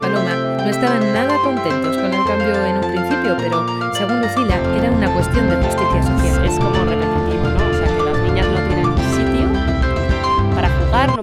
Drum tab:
T2 |----------------|----------------|-----o---------o|-----o---------o|
FT |----------------|----------------|o--o-o-o---o-o--|o--o-o-o---o-o--|
BD |----------------|----------------|o-----o-o---o-o-|------o-o---o---|

T2 |-----o---------o|
FT |o--o-o-o---o-o--|
BD |o-----o-o---o---|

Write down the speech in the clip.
Paloma, no estaban nada contentos con el cambio en un principio, pero, según Lucila, era una cuestión de justicia social. Es como repetitivo, ¿no? O sea, que las niñas no tienen sitio para jugar, no